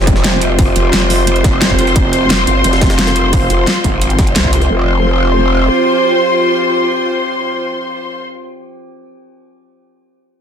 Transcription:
Already playing: wobble bass F1, synth drone F3 C4 G4, string section F4 C5, impact
0.07 kick, closed hi-hat
0.16 snare
0.24 snare, closed hi-hat
0.32 string section C6
0.41 closed hi-hat
0.59 kick, closed hi-hat, open hi-hat
0.76 wobble bass F1, closed hi-hat
0.93 wobble bass F1, snare, closed hi-hat
1.10 closed hi-hat, open hi-hat
1.27 closed hi-hat
1.36 closed hi-hat
1.44 wobble bass F1, kick, snare, closed hi-hat
1.61 snare, closed hi-hat
1.70 kick
1.79 closed hi-hat
1.87 closed hi-hat
1.96 wobble bass F1, synth drone F4, kick, closed hi-hat
2.13 closed hi-hat
2.30 snare, closed hi-hat
2.47 wobble bass G1, closed hi-hat
2.64 wobble bass F1, closed hi-hat
2.73 snare, closed hi-hat
2.81 kick, snare, closed hi-hat
2.90 snare, closed hi-hat
2.99 snare, closed hi-hat
3.07 snare, closed hi-hat
3.16 closed hi-hat
3.33 kick, closed hi-hat, open hi-hat
3.50 wobble bass F1, closed hi-hat
3.67 snare, closed hi-hat
3.84 wobble bass G#1, kick, closed hi-hat
4.02 closed hi-hat
4.10 closed hi-hat
4.19 kick, snare, closed hi-hat
4.27 closed hi-hat
4.36 wobble bass C2, snare, closed hi-hat
4.44 kick
4.53 closed hi-hat
4.62 closed hi-hat
4.70 wobble bass F1, synth drone F3 C4 G4, string section F4
4.75 string section C5
4.80 string section C6

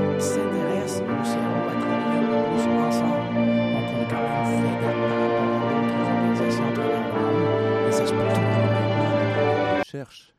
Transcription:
Already playing: double bass section G1, cello section G2, grand piano G2 D3 G3 G4 B4, violin section C4 D5, french horn section D4 B4, viola section D4 B4, clarinet A4
0.29 violin section B3, clarinet G4, grand piano B4
0.49 clarinet E4
0.68 grand piano G3, clarinet F#4
1.06 double bass section A#1, cello section A#2, grand piano A#2, viola section A#3 D4, violin section A#3 D5, french horn section A#3 D4, clarinet G4
1.46 grand piano F3
1.82 violin section D4, grand piano D5
2.21 grand piano F4, clarinet A4
2.59 grand piano A#3, violin section F4, clarinet A#4
2.97 grand piano F3, violin section D4
3.34 violin section C4, clarinet D5, grand piano D5
3.74 violin section A#3, grand piano F4
4.10 double bass section A#1, cello section A#2, grand piano A#2, french horn section A#3 D4, viola section D4 A#4, clarinet A#4, violin section D5
4.50 grand piano F3
4.86 violin section D4, clarinet F4, grand piano D5
5.25 violin section C4, grand piano F4
5.63 violin section A#3, grand piano A#3, clarinet G4
6.01 grand piano F3, violin section C4
6.40 violin section D4, clarinet F4, grand piano D5
6.59 clarinet G4
6.77 grand piano F4, clarinet A4
6.96 clarinet A#4
7.13 double bass section A1, grand piano A2, cello section A2, french horn section G3, viola section G3 D4, violin section E4 D5, clarinet A4
7.53 grand piano G3
7.89 violin section D4, grand piano D5
8.25 violin section C4, grand piano G4, clarinet E5
8.61 grand piano A3, violin section D4, clarinet D5
9.00 grand piano G3
9.17 clarinet C5
9.36 violin section F#4, clarinet A4, grand piano D5
9.55 clarinet B4
9.74 grand piano G3, clarinet C5

